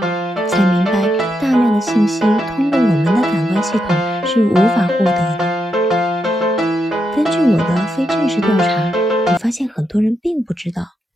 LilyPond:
\new Staff \with { instrumentName = "Grand piano" } { \time 4/4 \key e \phrygian \tempo 4 = 179 <f f' f''>4 <a a' d''>8 <f f' f''>4 <a a' d''>8 <a a' d''>8 <e e' e''>8~ | <e e' e''>8 <gis gis' b'>4 <e e' e''>4 <gis gis' b'>8 <e e' e''>4 | <e e' e''>4 <gis gis' b'>8 <e e' e''>4 <gis gis' b'>8 <gis gis' b'>8 <f f' f''>8~ | <f f' f''>8 <c' c''>4 <f f' f''>4 <c' c''>8 <f f' f''>4 |
<f f' f''>4 <a a' c''>8 <f f' f''>4 <a a' c''>8 <a a' c''>8 <e e' e''>8~ | <e e' e''>8 <gis gis' b'>4 <e e' e''>4 <gis gis' b'>8 <e e' e''>4 | <e e' e''>4 <g g' a'>8 <f f' f''>4 <a a' c''>8 <a a' c''>8 <f f' f''>8 | }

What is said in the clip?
才明白大量的信息通过我们的感官系统是无法获得的。根据我的非正式调查，我发现很多人并不知道，